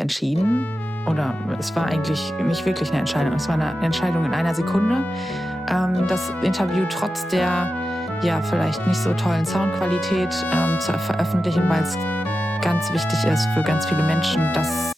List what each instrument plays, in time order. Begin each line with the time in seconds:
0.36 harpsichord A3 C#4 E4
0.41 harpsichord A2, cello A2, trumpet A4
0.77 trumpet G#4
1.11 harpsichord G#2, cello G#2, trumpet F#4
1.47 trumpet E4
1.77 harpsichord A3 C#4 F#4
1.81 harpsichord F#2, cello F#2, trumpet A4, oboe C#5
2.17 trumpet G#4
2.51 harpsichord E2, cello E2, trumpet F#4
2.86 trumpet E4
3.19 harpsichord D2 B3 F#4, cello D2, trumpet D4, oboe B4
3.57 trumpet E4
3.91 harpsichord E2, cello E2, trumpet F#4
4.25 trumpet A4
4.60 cello F#2, harpsichord F#2, trumpet B4, oboe D5
4.95 oboe F#5
5.30 cello D2, harpsichord D2
5.95 harpsichord G#3 B3 E4
5.99 harpsichord E2, cello E2, trumpet C#5, oboe E5
6.34 trumpet B4
6.68 harpsichord E3, cello E3, trumpet A4, oboe G#5
7.03 trumpet G#4
7.34 harpsichord G#3 D4 E4, oboe F#5
7.38 cello E2, harpsichord E2, trumpet C#5
7.73 trumpet B4
8.08 harpsichord G#2, cello G#2, trumpet A4, oboe E5
8.43 trumpet G#4
8.73 harpsichord A3 C#4 E4
8.77 harpsichord A2, cello A2, trumpet F#4
9.13 trumpet G#4
9.46 harpsichord F#2, cello F#2, trumpet A4, oboe C#5
9.81 trumpet B4
10.16 harpsichord E2, cello E2, trumpet C#5, oboe F#5
10.52 oboe E5
10.86 harpsichord G#2, cello G#2
11.51 harpsichord A3 C#4 F#4
11.56 harpsichord F#2, cello F#2, trumpet A4, oboe F#5
11.91 trumpet B4
12.25 harpsichord G#2, cello G#2, trumpet C#5, oboe A5
12.59 trumpet D5
12.95 harpsichord A2, cello A2, trumpet E5, oboe G#5
13.30 trumpet F#5
13.63 harpsichord F#2, cello F#2, trumpet C#5, oboe F#5
14.31 cello E2, harpsichord B3 E4 G#4, oboe G#5
14.35 harpsichord E2, trumpet E5
14.69 trumpet D5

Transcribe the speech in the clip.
entschieden, oder es war eigentlich nicht wirklich eine Entscheidung, es war eine Entscheidung in einer Sekunde, ähm, das Interview trotz der ja vielleicht nicht so tollen Soundqualität ähm, zu veröffentlichen, weil es ganz wichtig ist für ganz viele Menschen, dass